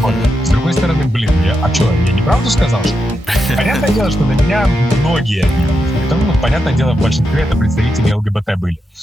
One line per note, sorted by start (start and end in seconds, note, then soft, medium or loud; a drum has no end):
0.00 0.20 A#1 medium
0.00 0.23 A#2 medium
0.00 0.24 F3 medium
0.00 0.23 A#3 medium
0.24 0.49 C2 medium
0.24 0.50 C3 loud
0.24 0.50 G3 loud
0.24 0.49 C4 loud
0.24 kick loud
0.24 ride medium
0.24 cowbell loud
0.50 0.75 C3 loud
0.50 0.76 C4 medium
0.50 0.76 G4 loud
0.50 0.76 C5 loud
0.50 kick medium
0.50 ride medium
0.50 cowbell medium
0.76 1.00 C2 medium
0.76 1.02 C3 medium
0.76 1.02 G3 medium
0.76 1.02 C4 medium
0.76 snare loud
0.76 ride medium
0.76 cowbell medium
1.03 ride medium
1.27 1.76 D#2 medium
1.27 1.79 D#3 loud
1.27 1.79 A#3 medium
1.27 1.80 D#4 loud
1.27 kick loud
1.27 ride medium
1.27 cowbell loud
1.54 ride medium
1.54 cowbell medium
1.79 2.29 A#1 medium
1.79 2.30 A#2 medium
1.79 2.31 F3 medium
1.79 2.31 A#3 medium
1.79 snare loud
1.79 ride medium
1.79 cowbell medium
2.06 ride medium
2.31 2.56 A#1 loud
2.31 2.57 A#2 medium
2.31 2.57 F3 medium
2.31 2.57 A#3 loud
2.31 kick loud
2.31 cowbell loud
2.31 crash medium
2.58 2.82 A#2 medium
2.58 2.83 A#3 loud
2.58 2.83 F4 medium
2.58 2.84 A#4 loud
2.58 kick loud
2.58 ride medium
2.58 cowbell medium
2.84 3.08 A#1 medium
2.84 3.10 A#2 medium
2.84 3.10 F3 loud
2.84 3.10 A#3 medium
2.84 snare loud
2.84 ride loud
2.84 cowbell medium
3.10 ride medium
3.35 3.84 C2 medium
3.35 3.87 C3 loud
3.35 3.87 G3 loud
3.35 3.88 C4 loud
3.35 kick loud
3.35 ride loud
3.35 cowbell medium
3.61 ride medium
3.61 cowbell medium
3.87 4.36 G#1 loud
3.87 4.39 G#2 medium
3.87 4.39 D#3 medium
3.87 4.39 G#3 medium
3.87 snare loud
3.87 ride loud
3.87 cowbell medium
4.13 ride medium
4.38 4.64 A#1 medium
4.38 4.65 A#2 loud
4.38 4.64 F3 loud
4.38 4.63 A#3 loud
4.38 kick medium
4.38 ride medium
4.38 cowbell loud
4.65 4.90 A#2 medium
4.65 4.90 A#3 medium
4.65 4.91 F4 medium
4.65 4.91 A#4 medium
4.65 kick medium
4.65 ride medium
4.65 cowbell medium
4.90 5.16 A#1 medium
4.90 5.16 A#2 medium
4.90 5.17 F3 medium
4.90 5.17 A#3 medium
4.90 snare loud
4.90 ride loud
4.90 cowbell medium
5.16 ride medium
5.42 5.92 C2 medium
5.42 5.93 C3 medium
5.42 5.95 G3 medium
5.42 5.95 C4 loud
5.42 kick loud
5.42 ride medium
5.42 cowbell medium
5.68 ride medium
5.68 cowbell medium
5.94 6.44 C2 medium
5.94 6.46 C3 medium
5.94 6.47 G3 medium
5.94 6.47 C4 medium
5.94 high tom medium
5.94 cowbell medium
6.21 mid tom medium
6.34 kick medium
6.47 6.68 D#2 medium
6.47 6.72 D#3 medium
6.47 6.72 G3 medium
6.47 6.72 A#3 medium
6.47 6.73 D#4 medium
6.47 kick medium
6.47 crash medium
6.73 6.94 D#2 medium
6.73 6.97 D#3 medium
6.73 6.98 G3 medium
6.73 6.97 A#3 medium
6.98 7.20 D#2 medium
6.98 7.22 D#3 medium
6.98 7.23 G3 medium
6.98 7.23 A#3 medium
6.98 snare medium
6.98 open hi-hat soft
7.25 7.46 D#2 medium
7.25 7.50 D#3 medium
7.25 7.50 G3 medium
7.25 7.50 A#3 medium
7.25 7.50 D#4 medium
7.39 kick medium
7.51 7.72 D#2 medium
7.51 7.75 D#3 medium
7.51 7.75 G3 medium
7.51 7.75 A#3 medium
7.51 kick medium
7.51 open hi-hat soft
7.77 7.98 D#2 medium
7.77 8.02 D#3 medium
7.77 8.02 G3 medium
7.77 8.03 A#3 medium
7.77 8.03 D#4 medium
8.03 8.12 D#2 medium
8.03 8.12 D#3 medium
8.03 8.12 G3 medium
8.03 8.12 A#3 medium
8.03 snare medium
8.03 open hi-hat soft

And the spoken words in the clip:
Вот. С другой стороны, блин, ну я, а что, я неправду сказал, что Понятное дело, что на меня многие обиделись. Притом, ну, понятное дело, в большинстве это представители ЛГБТ были.